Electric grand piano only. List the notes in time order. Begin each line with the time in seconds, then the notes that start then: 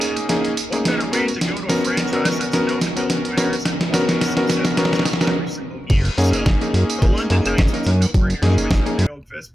Already playing: A#3 C#4 D#4 G#4
0.29 A#3 C#4 D#4 G#4
0.72 A#3 C#4 D#4 G#4
1.12 B3 C#4 F#4 A#4
1.68 B3 C#4 F#4 A#4
2.12 B3 C#4 F#4 A#4
2.53 B3 C#4 F#4 A#4
2.96 B3 C#4 F#4 A#4
3.37 B3 C#4 F#4 A#4
3.93 B3 C#4 F#4 A#4
4.37 B3 C#4 F#4 A#4
4.77 B3 C#4 F#4 A#4
5.21 B3 C#4 F#4 A#4
6.17 A#3 C#4 D#4 G#4
6.61 A#3 C#4 D#4 G#4
7.02 A#3 C#4 D#4 G#4
7.30 A#3 C#4 D#4 G#4
7.45 A#3 C#4 D#4 G#4
7.73 A#3 C#4 D#4 A#4
8.42 A#3 C#4 D#4 G#4
8.86 A#3 C#4 D#4 G#4